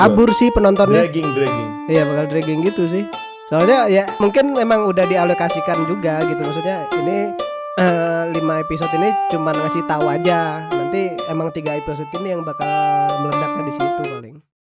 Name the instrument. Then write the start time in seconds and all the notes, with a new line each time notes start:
cuban tres
Already playing: D4
0.28 A#4
0.76 D5
1.23 G4
1.46 D4
1.95 C#4
2.42 A4
2.66 E4
3.13 A4
3.60 D4
4.08 A4
4.55 D5
5.03 G4
5.50 D5
5.74 D4
6.21 F4
6.44 G#4
6.92 F4
7.39 D5
7.87 A4
8.34 D5
8.82 G4
9.30 D5
9.54 D4
10.00 F4
10.25 G#4
10.71 F4
11.18 D5
11.66 A4
12.14 D5
12.61 G4
13.09 D5
13.32 D4
13.80 F4
14.04 G#4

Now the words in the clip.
kabur sih penontonnya. dragging dragging Iya, bakal dragging gitu sih. Soalnya ya mungkin memang udah dialokasikan juga gitu. Maksudnya ini eh, lima episode ini cuma ngasih tahu aja. Nanti emang tiga episode ini yang bakal meledaknya di situ paling.